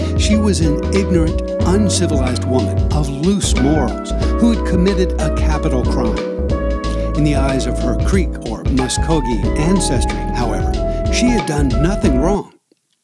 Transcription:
Already playing: E2 F#3 G#3
0.00 C#4 D#4 D#5
0.16 kick, closed hi-hat
0.30 C#5, closed hi-hat
0.61 D#2 F#3 G#3 C#4 B4, kick, closed hi-hat
0.66 D#4
0.83 D#2, cross-stick, closed hi-hat
0.95 cross-stick, closed hi-hat
1.15 kick
1.27 C#5, kick, closed hi-hat
1.48 closed hi-hat
1.59 F#2 G3 A#3 C#4, kick, closed hi-hat
1.64 E4
1.93 E5, closed hi-hat
2.12 G3 A#3 C#4, kick
2.16 G4
2.27 cross-stick, closed hi-hat
2.57 G3 A#3 C#4, closed hi-hat
2.61 F#4
2.77 kick, closed hi-hat
2.91 kick, closed hi-hat
3.23 D2, closed hi-hat
3.43 D2, kick, cross-stick, closed hi-hat
3.54 C2 G3 A#3 D4 F#5, cross-stick, closed hi-hat
3.59 E4
3.75 C2, kick
3.88 E5, closed hi-hat
4.09 A1, closed hi-hat
4.20 B1 F#3 A3 C#4 C#5, kick, closed hi-hat
4.25 D#4
4.54 B4, closed hi-hat
4.74 kick
4.88 cross-stick, closed hi-hat
5.18 F#3 A3 C#4 D#5, closed hi-hat
5.23 D#4
5.38 kick, closed hi-hat
5.52 C#5, closed hi-hat
5.83 A1 F#3 A3 C#4 B4, kick, closed hi-hat
5.88 D4
5.94 D#4
6.05 A1, cross-stick, closed hi-hat
6.17 cross-stick, closed hi-hat
6.38 C#2
6.48 A1 G#3 B3 C4 C#5, kick, closed hi-hat
6.52 D#4
6.58 C#4
6.70 closed hi-hat
6.84 A1, closed hi-hat
7.15 E5, closed hi-hat
7.34 G#3 B3 C#4, kick, closed hi-hat
7.38 D#3
7.49 cross-stick, closed hi-hat
7.80 G#3 B3 C#4, closed hi-hat
7.84 D#3
8.00 kick, cross-stick, closed hi-hat
8.13 kick, closed hi-hat
8.46 A1, closed hi-hat
8.65 A1, kick, cross-stick, closed hi-hat
8.77 G#5, cross-stick, closed hi-hat
8.97 G#1, kick
9.10 E1 A5, closed hi-hat
9.31 F#1, closed hi-hat
9.43 E1 F#3 G#3 C#4 D#4 B5, kick, closed hi-hat
9.76 G#5, closed hi-hat
9.96 kick, high conga
10.10 cross-stick, closed hi-hat, muted conga
10.29 muted conga, high conga
10.40 F#3 G3 C#4 F#5, closed hi-hat, low conga
10.44 G#3 E4
10.60 kick, closed hi-hat
10.74 E5, closed hi-hat, muted conga, high conga
11.05 E1 F#3 G#3 C#4, kick, closed hi-hat, high conga
11.10 E4
11.26 E1 G#5, cross-stick, closed hi-hat, high conga
11.38 cross-stick, closed hi-hat, muted conga
11.58 G#1, kick, muted conga
11.70 E1 E5, kick, closed hi-hat, high conga, low conga
11.91 closed hi-hat, low conga
12.03 F#1 G3 A#3 C#4 E5, kick, closed hi-hat, muted conga
12.07 E4
12.24 muted conga

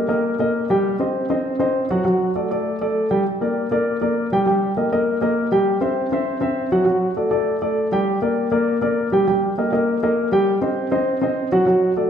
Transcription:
0.08 A#3 A#4 D#5
0.39 A#3 A#4 D#5
0.70 G3 G4 G5
0.99 C4 C5 D#5
1.30 C4 C5 D#5
1.59 C4 C5 D#5
1.90 F#3 F#4 F#5
2.04 F#3 F#4 F#5
2.35 A3 A4 D5
2.50 A3 A4 D5
2.81 A3 A4 D5
3.11 G3 G4 G5
3.41 A#3 A#4 D5
3.71 A#3 A#4 D5
4.01 A#3 A#4 D5
4.32 G3 G4 G5
4.46 G3 G4 G5
4.77 A#3 A#4 D#5
4.92 A#3 A#4 D#5
5.21 A#3 A#4 D#5
5.52 G3 G4 G5
5.81 C4 C5 E5
6.12 C4 C5 E5
6.41 C4 C5 E5
6.72 F#3 F#4 F#5
6.84 F#3 F#4 F#5
7.16 A3 A4 D5
7.31 A3 A4 D5
7.62 A3 A4 D5
7.92 G3 G4 G5
8.22 A#3 A#4 D5
8.52 A#3 A#4 D5
8.81 A#3 A#4 D5
9.12 G3 G4 G5
9.27 G3 G4 G5
9.58 A#3 A#4 D#5
9.72 A#3 A#4 D#5
10.03 A#3 A#4 D#5
10.32 G3 G4 G5
10.61 C4 C5 D#5
10.91 C4 C5 D#5
11.21 C4 C5 D#5
11.52 F#3 F#4 F#5
11.65 F#3 F#4 F#5
11.96 A3 A4 D5

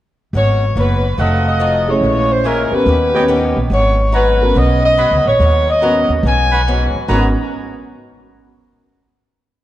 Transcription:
0.33 G#1 G#2 F#3 B3 C#4 C#5
0.75 F#1 G#2 F#3 B3 C#4 B4
1.17 F1 F3 A3 D#4 F#4 A4 D#5 F5 F#5
1.47 D#5
1.60 F3 A3 D#4 F#4
1.88 A3 C#4 E4 G#4 C#5
2.01 A#1 A#2 E3 G#3 C#4
2.31 C5
2.44 A#2 E3 G#3 C#4 A#4 C#5 E5 G#5
2.72 B3 C#4 G4 A#4 B4, muted upright bass stroke
2.86 D#2 D#3 B3 C#4 G4
3.14 B3 C#4 G4 B4 C#5 D#5 G5
3.28 D#3 B3 C#4 G4
3.56 A#1
3.70 G#1 G#2 F#3 B3 C#4 C#5
4.12 G#2 F#3 B3 C#4 B4 C#5 F#5 A#5
4.42 B3 C#4 F#4 A#4
4.54 B1 G#2 F#3 B3 C#4 D#5
4.85 D#5
4.97 G#2 F#3 B3 C#4 B4 C#5 F#5 B5
5.11 C#2
5.26 A#1 C#5
5.40 D#2 G#2 F#3 B3 C#4
5.69 D#5
5.82 G#2 F#3 B3 C#4 F#4 A#4 B4 C#5 F#5 A#5
6.09 D#2
6.23 B1 G#2 F#3 B3 G#5
6.27 C#4
6.51 B4 C#5 F#5 B5
6.68 G#2 F#3 B3 C#4
6.93 muted upright bass stroke
7.08 G#1 G#2 F#3 B3 C#4 D#4 F#4 A#4 B4 C#5 D#5 F#5 G#5 A#5

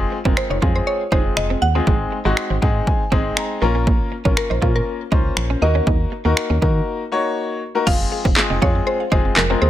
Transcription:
Already playing: G#3 C4 F4 G#4
0.12 muted clean electric guitar stroke
0.25 F1 G#3 C4 F4 A#4, kick
0.37 C5, finger snap, muted clean electric guitar stroke
0.50 F1 D#4 C#5
0.62 F2 G#3 C4 F4 G#4, kick
0.76 C5
0.87 C#5
1.12 F1 G#3 C4 D#4 F4 G#4 C5, kick
1.37 F1 D#5, finger snap
1.50 C4
1.62 D#2 F#5, muted clean electric guitar stroke
1.75 G#3 C4 F4 G#4
1.87 G#1 G#3 C4, kick
2.12 muted clean electric guitar stroke
2.25 G#1 G#3 C4 D#4 F#4
2.37 finger snap, muted clean electric guitar stroke
2.50 G#1 C4
2.62 G#2 G#3 C4 D#4 G#4 F#5, kick
2.87 G#5, kick
3.12 G#1 G#3 C4 D#4 G#4, kick
3.37 A#5, finger snap, muted clean electric guitar stroke
3.62 A#1 A#3 C#4 F4 A#4
3.75 C#4
3.87 A#3, kick
4.12 muted clean electric guitar stroke
4.25 A#1 A#3 C#4 F4 A#4, kick
4.37 A#4, finger snap, muted clean electric guitar stroke
4.50 A#1 D#4 C5
4.62 A#2 A#3 C#4 F4 A#4, kick
4.76 A#4
5.12 C#2 A#3 C#4 D#4 F4 C5, kick
5.37 A#1, finger snap
5.50 C#4
5.62 D#2 A#3 D#4 F#4 A#4 D#5, muted clean electric guitar stroke
5.75 C#4
5.87 D#2 D#4, kick
6.12 muted clean electric guitar stroke
6.25 D#2 A#3 D#4 F#4 A#4
6.37 finger snap, muted clean electric guitar stroke
6.50 D#2 C#4
6.62 D#3 A#3 D#4 F#4 A#4, kick
7.12 A#3 D#4 F#4 C#5
7.75 A#3 D#4 F#4 A#4
7.87 F1 F3 G#3 C4 F4 G#4 F5, kick, crash
8.12 G#4, muted clean electric guitar stroke
8.25 F1 C4 F5, kick
8.36 G#3 C4 F4 G#4, muted clean electric guitar stroke, snare, clap
8.50 F1 C4 D#4
8.62 F2 F3 G#3 C4 F4 G#4 C#5, kick
8.75 C4
8.87 G#4 C5
9.00 F5
9.12 F1 G#3 C4 D#4 F4 G#4 C5, kick
9.25 C4
9.36 F1 F3 A#4, snare, clap
9.50 G#3 C4 F4 A#4
9.62 D#2 G#4 C5, muted clean electric guitar stroke

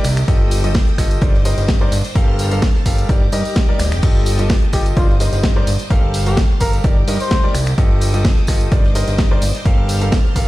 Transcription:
Already playing: G4 D#5 D6
0.04 C2, finger snap, closed hi-hat, open hi-hat, tambourine
0.17 finger snap, closed hi-hat, tambourine
0.28 G1 G3 F4 G4 A4 D#5 G5 D#6, kick, closed hi-hat
0.51 closed hi-hat, open hi-hat, tambourine
0.64 G3 F4 G4 A4 D#5, closed hi-hat, tambourine
0.74 kick, snare, closed hi-hat, open hi-hat, tambourine
0.87 closed hi-hat
0.98 G1 F4 G4 A4 D#5, finger snap, kick, snare, closed hi-hat, open hi-hat, tambourine
1.11 closed hi-hat, tambourine
1.21 G1 G3 D#4 A#4 C5 D5 D#5 D6, kick, closed hi-hat, tambourine
1.34 snare
1.45 G3 D#4 A#4 C5 D#5, snare, closed hi-hat, open hi-hat, tambourine
1.58 G1, snare, closed hi-hat, tambourine
1.68 kick, snare, closed hi-hat, tambourine
1.81 G3 D#4 A#4 C5 D5
1.92 G1, snare, closed hi-hat, open hi-hat, tambourine
2.04 snare, closed hi-hat, tambourine
2.15 G1 G3 G4 A4 A#4 F5 A5 F6, kick, closed hi-hat
2.39 snare, closed hi-hat, open hi-hat, tambourine
2.51 G3 G4 A4 A#4 F5, closed hi-hat, tambourine
2.62 kick, snare, closed hi-hat, tambourine
2.75 snare
2.86 G1 G3 G4 A4 A#4 F5, kick, closed hi-hat, open hi-hat, tambourine
2.98 closed hi-hat, tambourine
3.09 G1 G3 D#4 G4 A#4 D5 D#5 D6, kick, closed hi-hat, tambourine
3.32 G2 G3 D#4 G4 A#4 D#5, closed hi-hat, open hi-hat, tambourine
3.45 open hi-hat, tambourine
3.56 kick, snare, closed hi-hat, tambourine
3.69 G3 D#4 G4 A#4 D5
3.79 D1, finger snap, snare, closed hi-hat, open hi-hat, tambourine
3.92 F1, finger snap, snare, closed hi-hat, tambourine
4.02 G1 G3 F4 G4 A4 D#5 A5, kick, closed hi-hat, crash, tambourine
4.26 closed hi-hat, open hi-hat, tambourine
4.39 G3 F4 G4 A4 D#5, closed hi-hat, tambourine
4.50 kick, snare, closed hi-hat, open hi-hat
4.62 closed hi-hat
4.73 G1 F4 G4 A4 D#5, finger snap, kick, snare, closed hi-hat, open hi-hat, tambourine
4.86 closed hi-hat, tambourine
4.96 G1 G3 D#4 F4 A#4 C5 D5 D6, kick, closed hi-hat, tambourine
5.09 F4, snare
5.20 G3 D#4 A#4 C5 D#5, snare, closed hi-hat, open hi-hat, tambourine
5.33 G1, snare, closed hi-hat, tambourine
5.43 kick, snare, closed hi-hat, tambourine
5.56 G3 D#4 A#4 C5 D5
5.67 G1, snare, closed hi-hat, open hi-hat, tambourine
5.79 snare, closed hi-hat, tambourine
5.90 G1 G3 G4 A4 A#4 F5 A5 F6, kick, closed hi-hat, tambourine
6.14 snare, closed hi-hat, open hi-hat, tambourine
6.26 G3 G4 A4 A#4 F5, closed hi-hat, tambourine
6.37 kick, snare, closed hi-hat, tambourine
6.50 snare
6.60 G1 G3 G4 A4 A#4 F5, kick, closed hi-hat, open hi-hat, tambourine
6.73 closed hi-hat, tambourine
6.84 G1 G3 D#4 G4 A#4 D5 D#5 D6, kick, closed hi-hat, tambourine
7.07 G2 G3 D#4 G4 A#4 D#5, closed hi-hat, open hi-hat, tambourine
7.20 C5, open hi-hat, tambourine
7.31 D2, kick, snare, closed hi-hat
7.44 G3 D#4 G4 A#4 D5
7.55 C2, finger snap, closed hi-hat, open hi-hat, tambourine
7.66 finger snap, closed hi-hat, tambourine
7.78 G1 G3 F4 G4 A4 D#5 G5 D#6, kick, closed hi-hat
8.01 closed hi-hat, open hi-hat, tambourine
8.14 G3 F4 G4 A4 D#5, closed hi-hat, tambourine
8.25 kick, snare, closed hi-hat, open hi-hat, tambourine
8.38 closed hi-hat
8.47 G1 F4 G4 A4 D#5, finger snap, kick, snare, closed hi-hat, open hi-hat, tambourine
8.61 closed hi-hat, tambourine
8.71 G1 G3 D#4 A#4 C5 D5 D#5 D6, kick, closed hi-hat, tambourine
8.83 snare
8.95 G3 D#4 A#4 C5 D#5, snare, closed hi-hat, open hi-hat, tambourine
9.07 G1, snare, closed hi-hat, tambourine
9.18 kick, snare, closed hi-hat, tambourine
9.31 G3 D#4 A#4 C5 D5
9.42 G1, snare, closed hi-hat, open hi-hat, tambourine
9.55 snare, closed hi-hat, tambourine
9.65 G1 G3 G4 A4 A#4 F5 A5 F6, kick, closed hi-hat
9.88 snare, closed hi-hat, open hi-hat, tambourine
10.01 G3 G4 A4 A#4 F5, closed hi-hat, tambourine
10.12 kick, snare, closed hi-hat, tambourine
10.25 snare
10.35 G1 G3 G4 A4 A#4 F5, kick, closed hi-hat, open hi-hat, tambourine

